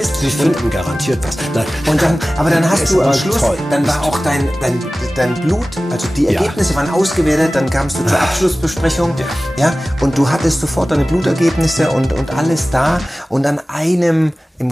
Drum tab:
HH |xxoxxxoxxxoxxxox|xxoxxxoxxxoxxxox|xxoxxxoxxxoxxxox|xxoxxxoxxxoxxxox|
SH |xxxxxxxxxxxxxxxx|xxxxxxxxxxxxxxxx|xxxxxxxxxxxxxxxx|xxxxxxxxxxxxxxxx|
CP |----x----x--x---|----x----x--x---|----x----x--x---|----x----x--x---|
SD |----o-------o---|----o-------o---|----o-------o---|----o-------o---|
BD |o---o---o---o---|o---o---o---o---|o---o---o---o---|o---o---o---o---|

HH |xxoxxxoxxxoxxxox|xxoxxxoxxxoxxxox|
SH |xxxxxxxxxxxxxxxx|xxxxxxxxxxxxxxxx|
CP |----x----x--x---|----x----x------|
SD |----o-------o---|----o-------o-oo|
BD |o---o---o---o---|o---o---o---o---|